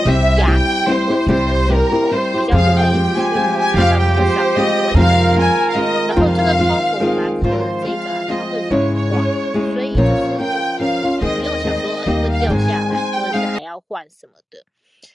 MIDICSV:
0, 0, Header, 1, 5, 480
1, 0, Start_track
1, 0, Key_signature, -4, "minor"
1, 0, Tempo, 410397
1, 60, Time_signature, 3, 2, 24, 8
1, 4380, Tempo, 404040
1, 7740, Tempo, 422535
1, 8700, Key_signature, -4, "major"
1, 15705, End_track
2, 0, Start_track
2, 0, Title_t, "Violin section"
2, 0, Program_c, 0, 48
2, 108, Note_on_c, 0, 76, 98
2, 463, Note_on_c, 0, 80, 66
2, 482, Note_off_c, 0, 76, 0
2, 533, Note_off_c, 0, 80, 0
2, 559, Note_on_c, 0, 79, 102
2, 1019, Note_off_c, 0, 79, 0
2, 1038, Note_on_c, 0, 72, 90
2, 1500, Note_off_c, 0, 72, 0
2, 1522, Note_on_c, 0, 72, 89
2, 1949, Note_off_c, 0, 72, 0
2, 1989, Note_on_c, 0, 70, 87
2, 2460, Note_off_c, 0, 70, 0
2, 2494, Note_on_c, 0, 72, 83
2, 2849, Note_off_c, 0, 72, 0
2, 2973, Note_on_c, 0, 77, 94
2, 3202, Note_off_c, 0, 77, 0
2, 3234, Note_on_c, 0, 79, 82
2, 3698, Note_off_c, 0, 79, 0
2, 3712, Note_on_c, 0, 80, 86
2, 4177, Note_off_c, 0, 80, 0
2, 4191, Note_on_c, 0, 80, 109
2, 4380, Note_off_c, 0, 80, 0
2, 4421, Note_on_c, 0, 77, 106
2, 4664, Note_off_c, 0, 77, 0
2, 4675, Note_on_c, 0, 79, 79
2, 4861, Note_off_c, 0, 79, 0
2, 4885, Note_on_c, 0, 72, 99
2, 5347, Note_off_c, 0, 72, 0
2, 5373, Note_on_c, 0, 75, 92
2, 5828, Note_off_c, 0, 75, 0
2, 5850, Note_on_c, 0, 77, 110
2, 6274, Note_off_c, 0, 77, 0
2, 6332, Note_on_c, 0, 80, 99
2, 6699, Note_on_c, 0, 77, 64
2, 6715, Note_off_c, 0, 80, 0
2, 6770, Note_off_c, 0, 77, 0
2, 6789, Note_on_c, 0, 75, 94
2, 7187, Note_off_c, 0, 75, 0
2, 7190, Note_on_c, 0, 79, 39
2, 7258, Note_off_c, 0, 79, 0
2, 7298, Note_on_c, 0, 77, 92
2, 8505, Note_off_c, 0, 77, 0
2, 8731, Note_on_c, 0, 72, 62
2, 8801, Note_off_c, 0, 72, 0
2, 8807, Note_on_c, 0, 70, 52
2, 8889, Note_off_c, 0, 70, 0
2, 8892, Note_on_c, 0, 72, 48
2, 9182, Note_on_c, 0, 77, 65
2, 9189, Note_off_c, 0, 72, 0
2, 9666, Note_off_c, 0, 77, 0
2, 9692, Note_on_c, 0, 75, 60
2, 10162, Note_off_c, 0, 75, 0
2, 10170, Note_on_c, 0, 73, 63
2, 10423, Note_off_c, 0, 73, 0
2, 10436, Note_on_c, 0, 73, 65
2, 11332, Note_off_c, 0, 73, 0
2, 11601, Note_on_c, 0, 73, 74
2, 12032, Note_off_c, 0, 73, 0
2, 12093, Note_on_c, 0, 79, 83
2, 12546, Note_off_c, 0, 79, 0
2, 12554, Note_on_c, 0, 77, 74
2, 12984, Note_off_c, 0, 77, 0
2, 13025, Note_on_c, 0, 75, 83
2, 13249, Note_off_c, 0, 75, 0
2, 13263, Note_on_c, 0, 75, 73
2, 14190, Note_off_c, 0, 75, 0
2, 14257, Note_on_c, 0, 77, 78
2, 14357, Note_off_c, 0, 77, 0
2, 14374, Note_on_c, 0, 79, 48
2, 14471, Note_off_c, 0, 79, 0
2, 14482, Note_on_c, 0, 80, 78
2, 14948, Note_off_c, 0, 80, 0
2, 14962, Note_on_c, 0, 80, 84
2, 15194, Note_on_c, 0, 79, 77
2, 15197, Note_off_c, 0, 80, 0
2, 15415, Note_off_c, 0, 79, 0
2, 15428, Note_on_c, 0, 77, 81
2, 15685, Note_off_c, 0, 77, 0
2, 15705, End_track
3, 0, Start_track
3, 0, Title_t, "Trumpet"
3, 0, Program_c, 1, 56
3, 2859, Note_on_c, 1, 67, 46
3, 2947, Note_on_c, 1, 68, 64
3, 2964, Note_off_c, 1, 67, 0
3, 3406, Note_off_c, 1, 68, 0
3, 3413, Note_on_c, 1, 67, 102
3, 5808, Note_on_c, 1, 70, 97
3, 5826, Note_off_c, 1, 67, 0
3, 7917, Note_off_c, 1, 70, 0
3, 8215, Note_on_c, 1, 68, 63
3, 8665, Note_off_c, 1, 68, 0
3, 14382, Note_on_c, 1, 67, 37
3, 14439, Note_on_c, 1, 68, 48
3, 14456, Note_off_c, 1, 67, 0
3, 14909, Note_off_c, 1, 68, 0
3, 14916, Note_on_c, 1, 72, 64
3, 15395, Note_on_c, 1, 68, 61
3, 15412, Note_off_c, 1, 72, 0
3, 15705, Note_off_c, 1, 68, 0
3, 15705, End_track
4, 0, Start_track
4, 0, Title_t, "Nylon-string guitar"
4, 0, Program_c, 2, 24
4, 71, Note_on_c, 2, 48, 63
4, 71, Note_on_c, 2, 55, 61
4, 78, Note_on_c, 2, 64, 63
4, 81, Note_on_c, 2, 60, 77
4, 88, Note_on_c, 2, 67, 78
4, 536, Note_off_c, 2, 48, 0
4, 538, Note_off_c, 2, 55, 0
4, 540, Note_off_c, 2, 64, 0
4, 543, Note_on_c, 2, 55, 53
4, 544, Note_off_c, 2, 60, 0
4, 549, Note_on_c, 2, 60, 47
4, 554, Note_off_c, 2, 67, 0
4, 557, Note_on_c, 2, 64, 48
4, 558, Note_on_c, 2, 67, 61
4, 1008, Note_off_c, 2, 55, 0
4, 1013, Note_off_c, 2, 64, 0
4, 1013, Note_on_c, 2, 55, 59
4, 1015, Note_off_c, 2, 60, 0
4, 1020, Note_on_c, 2, 60, 68
4, 1027, Note_on_c, 2, 64, 58
4, 1031, Note_off_c, 2, 67, 0
4, 1035, Note_on_c, 2, 67, 71
4, 1267, Note_off_c, 2, 67, 0
4, 1271, Note_off_c, 2, 55, 0
4, 1273, Note_off_c, 2, 64, 0
4, 1274, Note_off_c, 2, 60, 0
4, 1281, Note_on_c, 2, 67, 40
4, 1287, Note_on_c, 2, 64, 38
4, 1290, Note_on_c, 2, 60, 30
4, 1490, Note_off_c, 2, 60, 0
4, 1491, Note_off_c, 2, 64, 0
4, 1491, Note_off_c, 2, 67, 0
4, 1500, Note_on_c, 2, 48, 60
4, 1503, Note_on_c, 2, 55, 66
4, 1504, Note_on_c, 2, 60, 64
4, 1505, Note_on_c, 2, 64, 68
4, 1517, Note_on_c, 2, 67, 68
4, 1961, Note_off_c, 2, 64, 0
4, 1962, Note_off_c, 2, 55, 0
4, 1967, Note_on_c, 2, 55, 50
4, 1968, Note_off_c, 2, 60, 0
4, 1971, Note_off_c, 2, 48, 0
4, 1973, Note_on_c, 2, 60, 54
4, 1975, Note_on_c, 2, 64, 44
4, 1981, Note_off_c, 2, 67, 0
4, 1986, Note_on_c, 2, 67, 51
4, 2228, Note_off_c, 2, 55, 0
4, 2228, Note_off_c, 2, 67, 0
4, 2231, Note_off_c, 2, 60, 0
4, 2232, Note_off_c, 2, 64, 0
4, 2242, Note_on_c, 2, 67, 47
4, 2254, Note_on_c, 2, 64, 42
4, 2263, Note_on_c, 2, 60, 34
4, 2455, Note_off_c, 2, 67, 0
4, 2458, Note_off_c, 2, 60, 0
4, 2461, Note_off_c, 2, 64, 0
4, 2472, Note_on_c, 2, 60, 53
4, 2473, Note_on_c, 2, 55, 48
4, 2480, Note_on_c, 2, 64, 58
4, 2495, Note_on_c, 2, 67, 52
4, 2723, Note_off_c, 2, 67, 0
4, 2727, Note_off_c, 2, 60, 0
4, 2728, Note_off_c, 2, 55, 0
4, 2731, Note_off_c, 2, 64, 0
4, 2737, Note_on_c, 2, 67, 42
4, 2751, Note_on_c, 2, 64, 36
4, 2759, Note_on_c, 2, 60, 37
4, 2941, Note_on_c, 2, 41, 53
4, 2943, Note_on_c, 2, 48, 62
4, 2946, Note_off_c, 2, 67, 0
4, 2947, Note_off_c, 2, 60, 0
4, 2949, Note_on_c, 2, 53, 72
4, 2953, Note_off_c, 2, 64, 0
4, 2954, Note_on_c, 2, 56, 59
4, 2961, Note_on_c, 2, 60, 70
4, 3421, Note_off_c, 2, 41, 0
4, 3422, Note_off_c, 2, 48, 0
4, 3427, Note_off_c, 2, 53, 0
4, 3432, Note_on_c, 2, 53, 52
4, 3434, Note_off_c, 2, 56, 0
4, 3438, Note_on_c, 2, 56, 52
4, 3440, Note_off_c, 2, 60, 0
4, 3444, Note_on_c, 2, 60, 56
4, 3451, Note_on_c, 2, 67, 46
4, 3688, Note_off_c, 2, 53, 0
4, 3690, Note_off_c, 2, 67, 0
4, 3691, Note_off_c, 2, 56, 0
4, 3694, Note_off_c, 2, 60, 0
4, 3704, Note_on_c, 2, 67, 48
4, 3709, Note_on_c, 2, 60, 41
4, 3714, Note_on_c, 2, 56, 39
4, 3720, Note_on_c, 2, 53, 38
4, 3904, Note_off_c, 2, 53, 0
4, 3911, Note_off_c, 2, 67, 0
4, 3914, Note_off_c, 2, 60, 0
4, 3916, Note_off_c, 2, 56, 0
4, 3918, Note_on_c, 2, 53, 53
4, 3929, Note_on_c, 2, 56, 61
4, 3933, Note_on_c, 2, 60, 60
4, 3934, Note_on_c, 2, 67, 54
4, 4398, Note_off_c, 2, 67, 0
4, 4407, Note_on_c, 2, 41, 69
4, 4412, Note_off_c, 2, 53, 0
4, 4413, Note_off_c, 2, 56, 0
4, 4413, Note_on_c, 2, 48, 73
4, 4417, Note_on_c, 2, 53, 62
4, 4418, Note_on_c, 2, 56, 54
4, 4419, Note_off_c, 2, 60, 0
4, 4423, Note_on_c, 2, 67, 64
4, 4424, Note_on_c, 2, 60, 73
4, 4873, Note_off_c, 2, 41, 0
4, 4876, Note_off_c, 2, 48, 0
4, 4881, Note_off_c, 2, 53, 0
4, 4881, Note_off_c, 2, 67, 0
4, 4886, Note_on_c, 2, 53, 49
4, 4888, Note_off_c, 2, 56, 0
4, 4888, Note_off_c, 2, 60, 0
4, 4892, Note_on_c, 2, 60, 52
4, 4893, Note_on_c, 2, 56, 51
4, 4907, Note_on_c, 2, 67, 57
4, 5344, Note_off_c, 2, 53, 0
4, 5348, Note_on_c, 2, 53, 63
4, 5353, Note_off_c, 2, 56, 0
4, 5355, Note_off_c, 2, 60, 0
4, 5358, Note_off_c, 2, 67, 0
4, 5358, Note_on_c, 2, 56, 61
4, 5359, Note_on_c, 2, 60, 64
4, 5375, Note_on_c, 2, 67, 58
4, 5821, Note_on_c, 2, 41, 54
4, 5827, Note_off_c, 2, 53, 0
4, 5827, Note_on_c, 2, 48, 70
4, 5828, Note_off_c, 2, 56, 0
4, 5829, Note_off_c, 2, 67, 0
4, 5831, Note_off_c, 2, 60, 0
4, 5831, Note_on_c, 2, 51, 79
4, 5833, Note_on_c, 2, 56, 72
4, 5836, Note_on_c, 2, 60, 58
4, 5837, Note_on_c, 2, 65, 60
4, 6281, Note_off_c, 2, 51, 0
4, 6285, Note_on_c, 2, 51, 41
4, 6289, Note_off_c, 2, 56, 0
4, 6291, Note_off_c, 2, 41, 0
4, 6294, Note_off_c, 2, 48, 0
4, 6294, Note_on_c, 2, 56, 46
4, 6296, Note_off_c, 2, 60, 0
4, 6298, Note_off_c, 2, 65, 0
4, 6301, Note_on_c, 2, 60, 57
4, 6303, Note_on_c, 2, 65, 61
4, 6751, Note_off_c, 2, 51, 0
4, 6756, Note_on_c, 2, 51, 57
4, 6760, Note_off_c, 2, 56, 0
4, 6765, Note_on_c, 2, 56, 53
4, 6766, Note_off_c, 2, 60, 0
4, 6771, Note_on_c, 2, 60, 53
4, 6773, Note_off_c, 2, 65, 0
4, 6778, Note_on_c, 2, 65, 60
4, 7250, Note_off_c, 2, 51, 0
4, 7250, Note_on_c, 2, 48, 59
4, 7254, Note_off_c, 2, 60, 0
4, 7254, Note_off_c, 2, 65, 0
4, 7255, Note_on_c, 2, 51, 65
4, 7256, Note_off_c, 2, 56, 0
4, 7256, Note_on_c, 2, 41, 67
4, 7258, Note_on_c, 2, 60, 65
4, 7259, Note_on_c, 2, 65, 79
4, 7260, Note_on_c, 2, 56, 68
4, 7739, Note_off_c, 2, 48, 0
4, 7742, Note_off_c, 2, 41, 0
4, 7745, Note_off_c, 2, 51, 0
4, 7749, Note_off_c, 2, 56, 0
4, 7750, Note_on_c, 2, 51, 39
4, 7754, Note_on_c, 2, 56, 49
4, 7758, Note_off_c, 2, 60, 0
4, 7762, Note_on_c, 2, 60, 43
4, 7768, Note_off_c, 2, 65, 0
4, 7773, Note_on_c, 2, 65, 49
4, 8208, Note_off_c, 2, 51, 0
4, 8221, Note_off_c, 2, 60, 0
4, 8222, Note_on_c, 2, 51, 55
4, 8224, Note_off_c, 2, 56, 0
4, 8228, Note_on_c, 2, 56, 61
4, 8234, Note_off_c, 2, 65, 0
4, 8235, Note_on_c, 2, 60, 67
4, 8247, Note_on_c, 2, 65, 65
4, 8703, Note_off_c, 2, 51, 0
4, 8709, Note_off_c, 2, 60, 0
4, 8715, Note_off_c, 2, 65, 0
4, 8718, Note_on_c, 2, 44, 51
4, 8720, Note_on_c, 2, 51, 44
4, 8721, Note_on_c, 2, 53, 55
4, 8723, Note_off_c, 2, 56, 0
4, 8727, Note_on_c, 2, 56, 42
4, 8729, Note_on_c, 2, 60, 49
4, 8731, Note_on_c, 2, 65, 47
4, 9183, Note_off_c, 2, 53, 0
4, 9191, Note_off_c, 2, 60, 0
4, 9192, Note_off_c, 2, 44, 0
4, 9192, Note_off_c, 2, 56, 0
4, 9193, Note_off_c, 2, 51, 0
4, 9197, Note_on_c, 2, 53, 35
4, 9197, Note_on_c, 2, 56, 39
4, 9199, Note_off_c, 2, 65, 0
4, 9204, Note_on_c, 2, 60, 35
4, 9211, Note_on_c, 2, 65, 37
4, 9666, Note_off_c, 2, 53, 0
4, 9674, Note_off_c, 2, 56, 0
4, 9678, Note_off_c, 2, 60, 0
4, 9680, Note_on_c, 2, 53, 43
4, 9681, Note_off_c, 2, 65, 0
4, 9686, Note_on_c, 2, 56, 43
4, 9696, Note_on_c, 2, 60, 39
4, 9701, Note_on_c, 2, 65, 45
4, 10155, Note_off_c, 2, 56, 0
4, 10156, Note_off_c, 2, 53, 0
4, 10164, Note_off_c, 2, 60, 0
4, 10164, Note_on_c, 2, 44, 42
4, 10166, Note_off_c, 2, 65, 0
4, 10169, Note_on_c, 2, 56, 51
4, 10170, Note_on_c, 2, 68, 56
4, 10173, Note_on_c, 2, 49, 51
4, 10173, Note_on_c, 2, 64, 57
4, 10175, Note_on_c, 2, 61, 59
4, 10613, Note_off_c, 2, 56, 0
4, 10626, Note_on_c, 2, 56, 39
4, 10628, Note_off_c, 2, 64, 0
4, 10634, Note_off_c, 2, 44, 0
4, 10637, Note_off_c, 2, 61, 0
4, 10638, Note_off_c, 2, 68, 0
4, 10639, Note_off_c, 2, 49, 0
4, 10642, Note_on_c, 2, 61, 43
4, 10642, Note_on_c, 2, 64, 47
4, 10653, Note_on_c, 2, 68, 42
4, 11098, Note_off_c, 2, 56, 0
4, 11101, Note_off_c, 2, 61, 0
4, 11111, Note_off_c, 2, 64, 0
4, 11112, Note_off_c, 2, 68, 0
4, 11112, Note_on_c, 2, 56, 57
4, 11115, Note_on_c, 2, 61, 49
4, 11126, Note_on_c, 2, 68, 55
4, 11131, Note_on_c, 2, 64, 46
4, 11586, Note_off_c, 2, 56, 0
4, 11588, Note_off_c, 2, 61, 0
4, 11593, Note_off_c, 2, 68, 0
4, 11595, Note_on_c, 2, 46, 50
4, 11596, Note_off_c, 2, 64, 0
4, 11607, Note_on_c, 2, 53, 52
4, 11609, Note_on_c, 2, 61, 59
4, 11610, Note_on_c, 2, 70, 59
4, 11611, Note_on_c, 2, 65, 61
4, 12059, Note_off_c, 2, 53, 0
4, 12061, Note_off_c, 2, 46, 0
4, 12064, Note_off_c, 2, 61, 0
4, 12069, Note_off_c, 2, 65, 0
4, 12069, Note_off_c, 2, 70, 0
4, 12073, Note_on_c, 2, 53, 37
4, 12078, Note_on_c, 2, 61, 44
4, 12083, Note_on_c, 2, 65, 49
4, 12087, Note_on_c, 2, 70, 42
4, 12522, Note_off_c, 2, 53, 0
4, 12526, Note_off_c, 2, 61, 0
4, 12534, Note_off_c, 2, 70, 0
4, 12535, Note_off_c, 2, 65, 0
4, 12536, Note_on_c, 2, 53, 41
4, 12539, Note_on_c, 2, 61, 45
4, 12547, Note_on_c, 2, 70, 54
4, 12549, Note_on_c, 2, 65, 44
4, 12783, Note_off_c, 2, 70, 0
4, 12792, Note_off_c, 2, 53, 0
4, 12793, Note_off_c, 2, 61, 0
4, 12796, Note_on_c, 2, 70, 31
4, 12798, Note_off_c, 2, 65, 0
4, 12812, Note_on_c, 2, 65, 33
4, 12814, Note_on_c, 2, 61, 35
4, 13007, Note_off_c, 2, 61, 0
4, 13008, Note_off_c, 2, 70, 0
4, 13012, Note_on_c, 2, 56, 55
4, 13015, Note_on_c, 2, 51, 62
4, 13016, Note_off_c, 2, 65, 0
4, 13021, Note_on_c, 2, 68, 65
4, 13022, Note_on_c, 2, 60, 55
4, 13485, Note_off_c, 2, 56, 0
4, 13488, Note_off_c, 2, 51, 0
4, 13490, Note_off_c, 2, 60, 0
4, 13490, Note_off_c, 2, 68, 0
4, 13492, Note_on_c, 2, 51, 48
4, 13501, Note_on_c, 2, 56, 39
4, 13508, Note_on_c, 2, 60, 43
4, 13514, Note_on_c, 2, 68, 40
4, 13971, Note_off_c, 2, 51, 0
4, 13972, Note_off_c, 2, 56, 0
4, 13976, Note_on_c, 2, 55, 51
4, 13977, Note_on_c, 2, 58, 55
4, 13980, Note_off_c, 2, 60, 0
4, 13983, Note_off_c, 2, 68, 0
4, 13989, Note_on_c, 2, 63, 56
4, 13993, Note_on_c, 2, 67, 55
4, 14462, Note_off_c, 2, 55, 0
4, 14462, Note_off_c, 2, 58, 0
4, 14462, Note_off_c, 2, 63, 0
4, 14466, Note_on_c, 2, 44, 50
4, 14469, Note_off_c, 2, 67, 0
4, 14470, Note_on_c, 2, 56, 54
4, 14471, Note_on_c, 2, 51, 49
4, 14473, Note_on_c, 2, 68, 53
4, 14474, Note_on_c, 2, 60, 53
4, 14476, Note_on_c, 2, 63, 54
4, 14933, Note_off_c, 2, 56, 0
4, 14940, Note_off_c, 2, 60, 0
4, 14946, Note_off_c, 2, 44, 0
4, 14947, Note_on_c, 2, 56, 33
4, 14948, Note_off_c, 2, 51, 0
4, 14948, Note_off_c, 2, 63, 0
4, 14950, Note_off_c, 2, 68, 0
4, 14954, Note_on_c, 2, 60, 44
4, 14961, Note_on_c, 2, 63, 42
4, 14961, Note_on_c, 2, 68, 46
4, 15413, Note_off_c, 2, 56, 0
4, 15418, Note_off_c, 2, 60, 0
4, 15424, Note_off_c, 2, 63, 0
4, 15427, Note_on_c, 2, 56, 52
4, 15430, Note_off_c, 2, 68, 0
4, 15432, Note_on_c, 2, 60, 48
4, 15438, Note_on_c, 2, 63, 48
4, 15445, Note_on_c, 2, 68, 43
4, 15705, Note_off_c, 2, 56, 0
4, 15705, Note_off_c, 2, 60, 0
4, 15705, Note_off_c, 2, 63, 0
4, 15705, Note_off_c, 2, 68, 0
4, 15705, End_track
5, 0, Start_track
5, 0, Title_t, "Upright bass"
5, 0, Program_c, 3, 32
5, 62, Note_on_c, 3, 36, 82
5, 676, Note_off_c, 3, 36, 0
5, 1480, Note_on_c, 3, 36, 78
5, 2107, Note_off_c, 3, 36, 0
5, 2948, Note_on_c, 3, 41, 74
5, 3571, Note_off_c, 3, 41, 0
5, 4375, Note_on_c, 3, 41, 73
5, 4997, Note_off_c, 3, 41, 0
5, 5803, Note_on_c, 3, 41, 90
5, 6427, Note_off_c, 3, 41, 0
5, 7264, Note_on_c, 3, 41, 78
5, 7895, Note_off_c, 3, 41, 0
5, 8699, Note_on_c, 3, 44, 62
5, 8871, Note_off_c, 3, 44, 0
5, 10163, Note_on_c, 3, 44, 54
5, 10778, Note_off_c, 3, 44, 0
5, 11570, Note_on_c, 3, 34, 69
5, 11743, Note_off_c, 3, 34, 0
5, 13010, Note_on_c, 3, 39, 57
5, 13634, Note_off_c, 3, 39, 0
5, 13974, Note_on_c, 3, 39, 68
5, 14458, Note_on_c, 3, 32, 60
5, 14475, Note_off_c, 3, 39, 0
5, 14630, Note_off_c, 3, 32, 0
5, 15705, End_track
0, 0, End_of_file